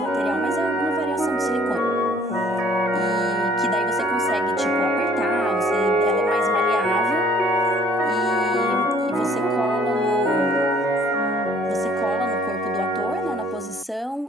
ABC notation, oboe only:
X:1
M:4/4
L:1/8
Q:1/4=106
K:F#
V:1 name="Oboe"
f4 d2 c z | f8 | e2 e d e2 e2 | f2 f4 e z |
d2 d g f2 e c | c6- c z |]